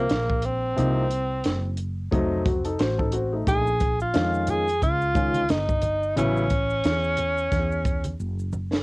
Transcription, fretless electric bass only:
0, 0, Header, 1, 2, 480
1, 0, Start_track
1, 0, Tempo, 674157
1, 552, Time_signature, 4, 2, 24, 8
1, 6286, End_track
2, 0, Start_track
2, 0, Title_t, "Fretless electric bass"
2, 0, Program_c, 0, 35
2, 74, Note_on_c, 0, 34, 79
2, 529, Note_off_c, 0, 34, 0
2, 555, Note_on_c, 0, 36, 103
2, 1009, Note_off_c, 0, 36, 0
2, 1036, Note_on_c, 0, 30, 91
2, 1490, Note_off_c, 0, 30, 0
2, 1515, Note_on_c, 0, 29, 94
2, 1969, Note_off_c, 0, 29, 0
2, 1993, Note_on_c, 0, 33, 82
2, 2448, Note_off_c, 0, 33, 0
2, 2473, Note_on_c, 0, 34, 97
2, 2928, Note_off_c, 0, 34, 0
2, 2954, Note_on_c, 0, 41, 85
2, 3409, Note_off_c, 0, 41, 0
2, 3435, Note_on_c, 0, 37, 84
2, 3914, Note_on_c, 0, 31, 92
2, 3925, Note_off_c, 0, 37, 0
2, 4369, Note_off_c, 0, 31, 0
2, 4396, Note_on_c, 0, 33, 106
2, 4850, Note_off_c, 0, 33, 0
2, 4876, Note_on_c, 0, 40, 96
2, 5330, Note_off_c, 0, 40, 0
2, 5355, Note_on_c, 0, 40, 85
2, 5809, Note_off_c, 0, 40, 0
2, 5836, Note_on_c, 0, 30, 81
2, 6286, Note_off_c, 0, 30, 0
2, 6286, End_track
0, 0, End_of_file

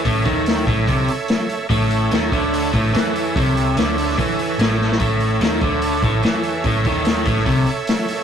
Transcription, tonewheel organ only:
0, 0, Header, 1, 2, 480
1, 0, Start_track
1, 0, Tempo, 411805
1, 68, Time_signature, 4, 2, 24, 8
1, 9596, End_track
2, 0, Start_track
2, 0, Title_t, "Tonewheel organ"
2, 0, Program_c, 0, 16
2, 0, Note_on_c, 0, 69, 64
2, 0, Note_on_c, 0, 73, 60
2, 0, Note_on_c, 0, 76, 61
2, 1944, Note_off_c, 0, 73, 0
2, 1946, Note_off_c, 0, 69, 0
2, 1948, Note_off_c, 0, 76, 0
2, 1988, Note_on_c, 0, 73, 67
2, 1989, Note_on_c, 0, 76, 68
2, 1998, Note_on_c, 0, 69, 63
2, 5790, Note_off_c, 0, 73, 0
2, 5792, Note_off_c, 0, 76, 0
2, 5796, Note_off_c, 0, 69, 0
2, 5824, Note_on_c, 0, 76, 62
2, 5836, Note_on_c, 0, 73, 64
2, 5842, Note_on_c, 0, 69, 60
2, 9596, Note_off_c, 0, 69, 0
2, 9596, Note_off_c, 0, 73, 0
2, 9596, Note_off_c, 0, 76, 0
2, 9596, End_track
0, 0, End_of_file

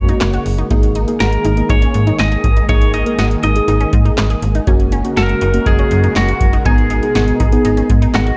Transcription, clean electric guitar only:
0, 0, Header, 1, 2, 480
1, 0, Start_track
1, 0, Key_signature, 5, "minor"
1, 0, Tempo, 495868
1, 684, Time_signature, 4, 2, 24, 8
1, 8097, End_track
2, 0, Start_track
2, 0, Title_t, "Clean electric guitar"
2, 0, Program_c, 0, 27
2, 0, Note_on_c, 0, 73, 91
2, 406, Note_off_c, 0, 73, 0
2, 1165, Note_on_c, 0, 70, 94
2, 1642, Note_off_c, 0, 70, 0
2, 1646, Note_on_c, 0, 73, 100
2, 2092, Note_off_c, 0, 73, 0
2, 2125, Note_on_c, 0, 75, 109
2, 2601, Note_off_c, 0, 75, 0
2, 2605, Note_on_c, 0, 73, 106
2, 2841, Note_off_c, 0, 73, 0
2, 2845, Note_on_c, 0, 75, 100
2, 3076, Note_off_c, 0, 75, 0
2, 3087, Note_on_c, 0, 75, 104
2, 3152, Note_off_c, 0, 75, 0
2, 3327, Note_on_c, 0, 75, 94
2, 4247, Note_off_c, 0, 75, 0
2, 5008, Note_on_c, 0, 70, 110
2, 5486, Note_on_c, 0, 68, 102
2, 5500, Note_off_c, 0, 70, 0
2, 5931, Note_off_c, 0, 68, 0
2, 5967, Note_on_c, 0, 66, 93
2, 6412, Note_off_c, 0, 66, 0
2, 6447, Note_on_c, 0, 68, 92
2, 7847, Note_off_c, 0, 68, 0
2, 7888, Note_on_c, 0, 66, 85
2, 8097, Note_off_c, 0, 66, 0
2, 8097, End_track
0, 0, End_of_file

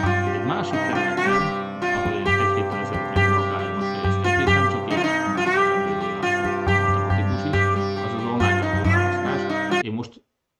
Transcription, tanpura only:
0, 0, Header, 1, 2, 480
1, 0, Start_track
1, 0, Tempo, 442804
1, 1021, Time_signature, 5, 2, 24, 8
1, 5333, Tempo, 434468
1, 10746, End_track
2, 0, Start_track
2, 0, Title_t, "Tanpura"
2, 0, Program_c, 0, 104
2, 0, Note_on_c, 0, 43, 57
2, 0, Note_on_c, 0, 48, 56
2, 0, Note_on_c, 0, 55, 61
2, 245, Note_off_c, 0, 43, 0
2, 249, Note_on_c, 0, 43, 56
2, 799, Note_off_c, 0, 48, 0
2, 803, Note_on_c, 0, 48, 61
2, 1348, Note_off_c, 0, 55, 0
2, 1348, Note_on_c, 0, 55, 62
2, 1904, Note_off_c, 0, 55, 0
2, 1904, Note_on_c, 0, 55, 55
2, 2441, Note_off_c, 0, 43, 0
2, 2445, Note_on_c, 0, 43, 58
2, 2980, Note_off_c, 0, 48, 0
2, 2985, Note_on_c, 0, 48, 52
2, 3534, Note_off_c, 0, 55, 0
2, 3534, Note_on_c, 0, 55, 53
2, 4070, Note_off_c, 0, 55, 0
2, 4070, Note_on_c, 0, 55, 64
2, 4619, Note_off_c, 0, 43, 0
2, 4623, Note_on_c, 0, 43, 56
2, 5161, Note_off_c, 0, 48, 0
2, 5165, Note_on_c, 0, 48, 62
2, 5717, Note_off_c, 0, 55, 0
2, 5717, Note_on_c, 0, 55, 56
2, 6254, Note_off_c, 0, 55, 0
2, 6254, Note_on_c, 0, 55, 55
2, 6805, Note_off_c, 0, 43, 0
2, 6810, Note_on_c, 0, 43, 57
2, 7343, Note_off_c, 0, 48, 0
2, 7348, Note_on_c, 0, 48, 54
2, 7888, Note_off_c, 0, 55, 0
2, 7888, Note_on_c, 0, 55, 56
2, 8455, Note_off_c, 0, 55, 0
2, 8455, Note_on_c, 0, 55, 63
2, 8990, Note_off_c, 0, 43, 0
2, 8995, Note_on_c, 0, 43, 51
2, 9524, Note_off_c, 0, 48, 0
2, 9529, Note_on_c, 0, 48, 50
2, 10088, Note_off_c, 0, 55, 0
2, 10088, Note_on_c, 0, 55, 56
2, 10605, Note_off_c, 0, 55, 0
2, 10605, Note_on_c, 0, 55, 59
2, 10746, Note_off_c, 0, 43, 0
2, 10746, Note_off_c, 0, 48, 0
2, 10746, Note_off_c, 0, 55, 0
2, 10746, End_track
0, 0, End_of_file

